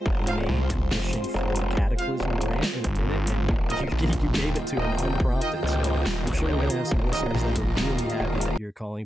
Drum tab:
HH |--x---x---xx--o-|--x---x---xx--o-|--x---x---xx--o-|--x---x---xx--o-|
CP |--------x-------|--------x-------|--------x-------|--------x-------|
SD |--------o-------|--------o-------|--------o-------|--------o-------|
BD |o-----o---------|o---------o-----|o-----o---------|o---------o-----|

HH |--x---x---xx--o-|
CP |--------x-------|
SD |--------o-------|
BD |o-----o---------|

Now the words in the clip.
Nate wishing for cataclysm rant in a minute, and you you you gave it to him unprompted. So I'm sure we're gonna have some listeners that are really happy that you're calling